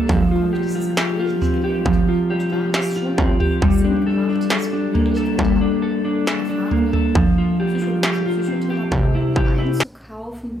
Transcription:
Already playing: A#3 D4 A4
0.09 F3, kick, floor tom
0.31 F4
0.53 G4
0.75 F4
0.97 G4, snare
1.19 F4
1.42 C4, floor tom
1.64 G4
1.85 F3, kick, floor tom
2.09 F4
2.30 G4
2.52 F4
2.74 G4, snare
2.96 F4
3.18 C4, kick, floor tom
3.40 G4, floor tom
3.62 G3, kick, floor tom
3.85 D4
4.07 A4
4.29 D4
4.50 A4, snare
4.73 D4
4.95 A#3, floor tom
5.17 A4
5.39 G3, kick, floor tom
5.61 D4
5.82 A4
6.05 D4
6.27 A4, snare
6.49 D4
6.71 A#3, floor tom
6.93 A4, floor tom
7.15 F3, kick, floor tom
7.38 F4
7.60 G4
7.82 F4
8.03 G4, snare
8.26 F4
8.48 C4
8.70 G4
8.91 C3, kick, floor tom
9.15 E4
9.36 G4, kick
9.58 E4
9.80 G4, snare

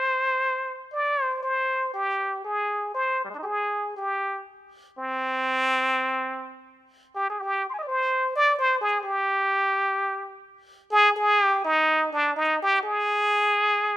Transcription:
Already playing: C5
0.93 D5
1.23 C5
1.43 C5
1.94 G4
2.45 G#4
2.94 C5
3.24 G3
3.30 G#3
3.34 D4
3.38 D#4
3.42 G4 G#4
3.97 G4
4.98 C4
7.15 G4
7.30 G#4
7.39 G4
7.70 C6
7.74 G#5
7.79 D#5
7.83 D5
7.87 C5
8.36 D5
8.59 C5
8.81 G#4
9.03 G4
10.91 G#4
11.16 G#4
11.42 G4
11.65 D#4
12.13 D4
12.36 D#4
12.62 G4
12.83 G#4

